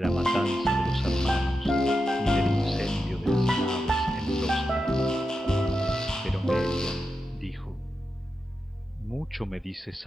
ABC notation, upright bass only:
X:1
M:4/4
L:1/8
Q:1/4=150
K:F
V:1 name="Upright bass" clef=bass
F,,, z2 C,, C,,4 | _D,, z2 _A,,, A,,,4 | =B,,, z2 D,, D,,4 | C,, z2 G,, G,, B,, A,, G,, |
F,,,8- | F,,,8 |]